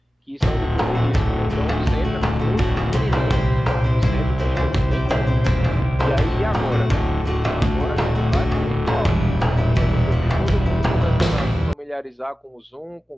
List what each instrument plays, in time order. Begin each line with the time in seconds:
0.40 fingered electric bass D1, steel-string acoustic guitar D2 A2 D3 A3 F#4, kick, floor tom
0.78 steel-string acoustic guitar A2 D3 A3 F#4, mid tom
0.95 steel-string acoustic guitar D3 A3 F#4
1.13 fingered electric bass D1, steel-string acoustic guitar D2 A2 D3 A3 F#4, kick, floor tom
1.50 fingered electric bass D1, steel-string acoustic guitar A2 D3 A3 F#4
1.68 steel-string acoustic guitar D3 A3 F#4, floor tom
1.85 fingered electric bass D2, steel-string acoustic guitar A2 D3 A3 F#4, kick
2.04 steel-string acoustic guitar D3 A3 F#4
2.21 fingered electric bass D1, steel-string acoustic guitar A2 D3 A3 F#4, floor tom, mid tom
2.39 steel-string acoustic guitar D3 A3 F#4
2.57 fingered electric bass D1, steel-string acoustic guitar D2 A2 D3 A3 F#4, kick
2.77 floor tom
2.93 fingered electric bass C2, steel-string acoustic guitar C3 G3 C4 E4 G4 C5
3.12 steel-string acoustic guitar C4 E4 G4 C5, mid tom
3.30 fingered electric bass C2, steel-string acoustic guitar C3 G3 C4 E4 G4 C5, kick, floor tom
3.66 fingered electric bass C2, steel-string acoustic guitar C4 E4 G4 C5, mid tom
3.84 steel-string acoustic guitar C4 E4 G4 C5
4.01 fingered electric bass C2, steel-string acoustic guitar C3 G3 C4 E4 G4 C5, kick, floor tom
4.38 steel-string acoustic guitar C4 E4 G4 C5
4.55 steel-string acoustic guitar C4 E4 G4 C5, floor tom
4.73 fingered electric bass C2, steel-string acoustic guitar C4 E4 G4 C5, kick
4.91 steel-string acoustic guitar C4 E4 G4 C5
5.09 fingered electric bass C2, steel-string acoustic guitar C4 E4 G4 C5, floor tom, mid tom
5.27 steel-string acoustic guitar C4 E4 G4 C5
5.44 fingered electric bass E1, steel-string acoustic guitar C3 G3 C4 E4 G4 C5, kick
5.64 floor tom
5.82 fingered electric bass C2
5.99 steel-string acoustic guitar C4 E4 G4 C5, mid tom
6.17 fingered electric bass D1, steel-string acoustic guitar D2 A2 D3 A3 F#4, kick, floor tom
6.53 steel-string acoustic guitar A2 D3 A3 F#4, mid tom
6.72 steel-string acoustic guitar D3 A3 F#4
6.90 fingered electric bass D1, steel-string acoustic guitar D2 A2 D3 A3 F#4, kick, floor tom
7.25 fingered electric bass D1, steel-string acoustic guitar A2 D3 A3 F#4
7.44 steel-string acoustic guitar D3 A3 F#4, floor tom
7.61 fingered electric bass D2, steel-string acoustic guitar A2 D3 A3 F#4, kick
7.80 steel-string acoustic guitar D3 A3 F#4
7.96 fingered electric bass D1, steel-string acoustic guitar A2 D3 A3 F#4, floor tom, mid tom
8.15 steel-string acoustic guitar D3 A3 F#4
8.32 fingered electric bass D1, steel-string acoustic guitar D2 A2 D3 A3 F#4, kick
8.52 floor tom
8.69 fingered electric bass D1
8.86 steel-string acoustic guitar D3 A3 F#4, mid tom
9.04 fingered electric bass E1, steel-string acoustic guitar E2 B2 E3 G3 B3 E4, kick, floor tom
9.41 fingered electric bass E1, steel-string acoustic guitar E3 G3 B3 E4, mid tom
9.58 steel-string acoustic guitar E3 G3 B3 E4
9.75 fingered electric bass E1, steel-string acoustic guitar E2 B2 E3 G3 B3 E4, kick, floor tom
10.11 steel-string acoustic guitar E3 G3 B3 E4
10.29 steel-string acoustic guitar E3 G3 B3 E4, floor tom
10.46 fingered electric bass E1, steel-string acoustic guitar E3 G3 B3 E4, kick
10.65 steel-string acoustic guitar E3 G3 B3 E4
10.83 fingered electric bass E1, steel-string acoustic guitar E3 G3 B3 E4, floor tom, mid tom
11.00 steel-string acoustic guitar E3 G3 B3 E4
11.20 fingered electric bass A1, steel-string acoustic guitar E2 B2 E3 G3 B3 E4, kick, snare
11.38 floor tom
11.55 fingered electric bass E2